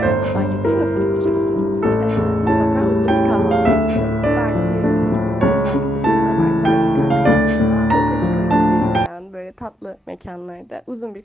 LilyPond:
<<
  \new Staff \with { instrumentName = "Upright piano" } { \time 3/4 \key d \minor \tempo 4 = 100 c''4 bes'4. r8 | a'4 a''4 g''8. f''16 | e''4 d''4. r8 | cis''4 a''4 g''8. f''16 |
d''4 bes''4 a''8. g''16 | }
  \new Staff \with { instrumentName = "Upright piano" } { \clef bass \time 3/4 \key d \minor g,,8 g,8 e'8 g8 e'8 g,8 | a,,8 e,8 <cis' e'>8 g8 <cis' e'>8 e,8 | d,8 a,8 <a d'>8 f8 <a d'>8 a,8 | cis,8 cis8 <a e'>8 e8 <a e'>8 cis8 |
d,8 a,8 <a d'>8 f8 <a d'>8 a,8 | }
>>